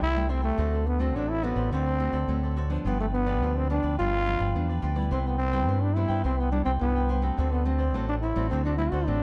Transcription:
Already playing: nylon-string guitar G3 A3 E4, cavaquinho C5 E5 G5
0.01 fingered electric bass C2, nylon-string guitar C3, trombone E4
0.16 nylon-string guitar G3 A3 E4, cavaquinho C5 E5 G5
0.29 trombone C4, cavaquinho A4 C5 E5 G5
0.42 trombone A3, cavaquinho C5 E5 G5
0.58 fingered electric bass D2, nylon-string guitar D3 A3 C4 F#4, cavaquinho F#4 A4 C5 D5
0.73 cavaquinho A4 C5 D5
0.86 trombone B3, muted cavaquinho stroke
0.99 nylon-string guitar A3 C4 F#4, trombone C4, cavaquinho A4 C5 D5
1.15 fingered electric bass A1, nylon-string guitar A2, trombone D4, cavaquinho F#4 A4 C5 D5
1.30 trombone E4
1.43 nylon-string guitar A3 C4 F#4, trombone B3, cavaquinho F#4 A4 C5 D5
1.56 fingered electric bass A1, cavaquinho A4 C5 D5
1.71 fingered electric bass D2, nylon-string guitar D3, trombone C4, cavaquinho F#4 A4 C5 D5
1.86 cavaquinho A4 C5 D5
1.99 nylon-string guitar A3 C4 F#4, muted cavaquinho stroke
2.13 fingered electric bass D2, cavaquinho A4 C5 D5
2.28 fingered electric bass D2, nylon-string guitar A2 A3 C4 F#4
2.43 cavaquinho A4 C5 D5
2.56 cavaquinho F#4 A4 C5 D5
2.70 nylon-string guitar F3 B3 D4, cavaquinho A4 C5 D5
2.85 fingered electric bass G1, nylon-string guitar G2, trombone B3, cavaquinho F4 G4 B4 D5
3.00 trombone A3, cavaquinho G4 B4 D5
3.13 trombone B3, muted cavaquinho stroke
3.26 nylon-string guitar F3 B3 D4, cavaquinho G4 B4 D5
3.42 fingered electric bass D2, nylon-string guitar D3, cavaquinho F4 G4 B4 D5
3.57 trombone C4
3.70 nylon-string guitar F3 B3 D4, trombone D4, cavaquinho F4 G4 B4 D5
3.83 fingered electric bass D2, cavaquinho G4 B4 D5
3.99 fingered electric bass G1, nylon-string guitar G2, trombone F4, cavaquinho F4 G4 B4 D5
4.13 cavaquinho G4 B4 D5
4.26 nylon-string guitar F3 B3 D4, muted cavaquinho stroke
4.39 fingered electric bass G1, cavaquinho G4 B4 D5
4.55 fingered electric bass E2, nylon-string guitar D3 F3 B3 D4
4.69 cavaquinho G4 B4 D5
4.82 fingered electric bass D2, cavaquinho F4 G4 B4 D5
4.96 nylon-string guitar G3 B3 E4, cavaquinho G4 B4 D5
5.11 fingered electric bass C2, nylon-string guitar C3, trombone C4, cavaquinho E4 B4 C5 G5
5.22 trombone B3 C4
5.27 cavaquinho B4 C5 G5
5.38 trombone C4, muted cavaquinho stroke
5.52 nylon-string guitar G3 B3 E4, cavaquinho B4 C5 G5
5.68 fingered electric bass G2, nylon-string guitar G2, cavaquinho E4 B4 C5 G5
5.82 trombone D4
5.95 nylon-string guitar G3 B3 E4, trombone E4, cavaquinho E4 B4 C5 G5
6.08 fingered electric bass G2, cavaquinho B4 C5 G5
6.24 fingered electric bass C2, nylon-string guitar C3, trombone C4, cavaquinho E4 B4 C5 G5
6.39 trombone B3, cavaquinho B4 C5 G5
6.51 nylon-string guitar G3 B3 E4, trombone D4, muted cavaquinho stroke
6.65 fingered electric bass C2, trombone C4, cavaquinho B4 C5 G5
6.80 fingered electric bass C2, nylon-string guitar G2 G3 B3 E4, trombone B3
6.96 cavaquinho B4 C5 G5
7.09 cavaquinho E4 B4 C5 G5
7.22 nylon-string guitar A3 C4 F#4, cavaquinho B4 C5 G5
7.37 fingered electric bass D2, nylon-string guitar D3, trombone C4, cavaquinho F#4 A4 C5 D5
7.52 trombone B3, cavaquinho A4 C5 D5
7.65 nylon-string guitar A3 C4 F#4, trombone C4, muted cavaquinho stroke
7.78 cavaquinho A4 C5 D5
7.94 fingered electric bass A1, nylon-string guitar A2 A3 C4 F#4, cavaquinho F#4 A4 C5 D5
8.09 trombone D4
8.21 trombone E4, cavaquinho F#4 A4 C5 D5
8.35 fingered electric bass A1, nylon-string guitar A3 C4 F#4, cavaquinho A4 C5 D5
8.50 fingered electric bass D2, nylon-string guitar D3, trombone C4, cavaquinho F#4 A4 C5 D5
8.65 nylon-string guitar A3 C4 F#4, trombone D4, cavaquinho A4 C5 D5
8.77 nylon-string guitar A3 C4 F#4, trombone E4, muted cavaquinho stroke
8.90 fingered electric bass D2, trombone F#4, cavaquinho A4 C5 D5
9.07 fingered electric bass A1, nylon-string guitar A2 A3 C4 F#4, trombone D4

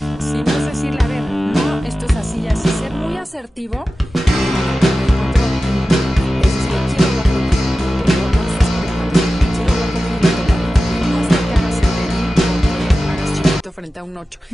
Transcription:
Already playing: fingered electric bass D2
0.20 fingered electric bass D2
0.46 fingered electric bass D2, snare, open hi-hat
0.72 fingered electric bass D2
1.00 fingered electric bass D2, kick, open hi-hat
1.27 fingered electric bass G2
1.53 fingered electric bass D2, snare, open hi-hat
1.81 fingered electric bass G#1
2.09 fingered electric bass A1, kick, open hi-hat
2.37 fingered electric bass A1
2.50 kick
2.63 fingered electric bass A1, snare, open hi-hat
2.90 fingered electric bass A1
3.73 kick
3.87 kick
4.00 kick
4.15 snare
4.27 fingered electric bass C2, kick, crash
4.53 fingered electric bass C2, crash
4.81 fingered electric bass C2, snare, crash
5.08 fingered electric bass C2, kick, crash
5.35 fingered electric bass C2, kick, crash
5.62 fingered electric bass C2, crash
5.89 fingered electric bass C2, snare, crash
6.16 fingered electric bass C2, kick, crash
6.43 fingered electric bass C2, kick, crash
6.69 fingered electric bass C2, crash
6.96 fingered electric bass C2, snare, crash
7.25 fingered electric bass C2, kick, crash
7.52 fingered electric bass C2, kick, crash
7.78 fingered electric bass C2, crash
8.04 fingered electric bass C2, snare, crash
8.33 fingered electric bass A1, kick, crash
8.49 snare
8.61 fingered electric bass A#1, kick, crash
8.85 fingered electric bass A#1, crash
9.12 fingered electric bass A#1, snare, crash
9.41 fingered electric bass A#1, kick, crash
9.68 fingered electric bass A#1, kick, crash
9.93 fingered electric bass A#1, crash
10.21 fingered electric bass A#1, snare, crash
10.48 fingered electric bass A#1, kick, crash
10.76 fingered electric bass A#1, kick, crash
11.01 fingered electric bass A#1, crash
11.28 fingered electric bass A#1, snare, crash
11.56 fingered electric bass A#1, kick, crash
11.83 fingered electric bass A#1, kick, crash
12.08 fingered electric bass A#1, crash
12.35 fingered electric bass A#1, snare, crash
12.63 fingered electric bass A#1, kick, crash
12.79 snare
12.90 fingered electric bass G1, kick, crash
13.17 fingered electric bass G1, crash
13.44 fingered electric bass G1, snare, crash

